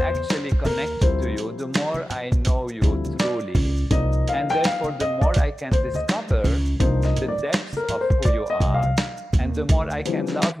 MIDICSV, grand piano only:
0, 0, Header, 1, 2, 480
1, 0, Start_track
1, 0, Tempo, 722892
1, 676, Time_signature, 4, 2, 24, 8
1, 6999, End_track
2, 0, Start_track
2, 0, Title_t, "Grand piano"
2, 0, Program_c, 0, 0
2, 0, Note_on_c, 0, 72, 111
2, 437, Note_on_c, 0, 70, 86
2, 452, Note_off_c, 0, 72, 0
2, 675, Note_on_c, 0, 55, 54
2, 676, Note_on_c, 0, 53, 58
2, 679, Note_on_c, 0, 60, 47
2, 679, Note_on_c, 0, 72, 82
2, 681, Note_on_c, 0, 64, 62
2, 684, Note_off_c, 0, 70, 0
2, 1371, Note_off_c, 0, 72, 0
2, 1866, Note_off_c, 0, 53, 0
2, 1869, Note_off_c, 0, 55, 0
2, 1870, Note_off_c, 0, 64, 0
2, 1871, Note_off_c, 0, 60, 0
2, 1876, Note_on_c, 0, 53, 50
2, 1879, Note_on_c, 0, 55, 46
2, 1880, Note_on_c, 0, 64, 56
2, 1881, Note_on_c, 0, 60, 47
2, 2092, Note_off_c, 0, 53, 0
2, 2094, Note_off_c, 0, 55, 0
2, 2094, Note_off_c, 0, 64, 0
2, 2095, Note_off_c, 0, 60, 0
2, 2121, Note_on_c, 0, 74, 91
2, 2572, Note_off_c, 0, 74, 0
2, 2592, Note_on_c, 0, 53, 55
2, 2596, Note_on_c, 0, 58, 48
2, 2596, Note_on_c, 0, 74, 52
2, 2598, Note_on_c, 0, 63, 62
2, 2603, Note_on_c, 0, 75, 91
2, 2847, Note_off_c, 0, 75, 0
2, 2847, Note_on_c, 0, 77, 90
2, 2989, Note_off_c, 0, 77, 0
2, 2991, Note_on_c, 0, 79, 104
2, 3084, Note_off_c, 0, 79, 0
2, 3090, Note_on_c, 0, 77, 95
2, 3288, Note_off_c, 0, 53, 0
2, 3289, Note_off_c, 0, 58, 0
2, 3289, Note_off_c, 0, 74, 0
2, 3290, Note_off_c, 0, 63, 0
2, 3326, Note_on_c, 0, 75, 93
2, 3330, Note_off_c, 0, 77, 0
2, 3466, Note_on_c, 0, 74, 85
2, 3468, Note_off_c, 0, 75, 0
2, 3803, Note_on_c, 0, 72, 80
2, 3809, Note_off_c, 0, 74, 0
2, 3947, Note_off_c, 0, 72, 0
2, 3953, Note_on_c, 0, 75, 77
2, 4006, Note_off_c, 0, 75, 0
2, 4512, Note_on_c, 0, 53, 59
2, 4517, Note_on_c, 0, 58, 51
2, 4517, Note_on_c, 0, 62, 50
2, 4517, Note_on_c, 0, 72, 79
2, 4520, Note_on_c, 0, 63, 65
2, 4679, Note_on_c, 0, 75, 78
2, 4681, Note_off_c, 0, 72, 0
2, 4826, Note_off_c, 0, 75, 0
2, 4837, Note_on_c, 0, 74, 80
2, 4851, Note_off_c, 0, 53, 0
2, 4853, Note_off_c, 0, 58, 0
2, 4853, Note_off_c, 0, 62, 0
2, 4855, Note_off_c, 0, 63, 0
2, 5134, Note_off_c, 0, 74, 0
2, 5157, Note_on_c, 0, 70, 83
2, 5319, Note_on_c, 0, 72, 78
2, 5321, Note_off_c, 0, 70, 0
2, 5478, Note_on_c, 0, 74, 91
2, 5482, Note_off_c, 0, 72, 0
2, 5642, Note_off_c, 0, 74, 0
2, 5643, Note_on_c, 0, 75, 92
2, 5804, Note_off_c, 0, 75, 0
2, 5805, Note_on_c, 0, 77, 90
2, 6675, Note_on_c, 0, 53, 59
2, 6678, Note_on_c, 0, 55, 50
2, 6680, Note_on_c, 0, 60, 47
2, 6684, Note_on_c, 0, 52, 62
2, 6974, Note_off_c, 0, 77, 0
2, 6999, Note_off_c, 0, 52, 0
2, 6999, Note_off_c, 0, 53, 0
2, 6999, Note_off_c, 0, 55, 0
2, 6999, Note_off_c, 0, 60, 0
2, 6999, End_track
0, 0, End_of_file